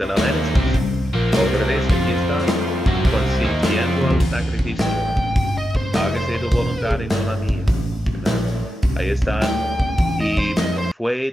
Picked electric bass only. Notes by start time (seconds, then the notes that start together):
0.18 D#2
0.55 C2
0.75 C2
1.14 A#1
1.34 C2
1.90 F2
2.86 F#2
3.05 C2
3.45 D#2
3.64 F2
4.21 E2
4.80 A1
5.36 G1
5.95 F1
6.52 E1
7.11 G1
7.68 A1
8.27 A#1
8.65 muted picked electric bass stroke
8.84 C2
9.43 D2
9.99 E2
10.58 F2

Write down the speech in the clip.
en el Génesis. Otra vez aquí están, consintiendo al sacrificio. Hágase tu voluntad y no la mía, ¿verdad? Ahí están. Y fue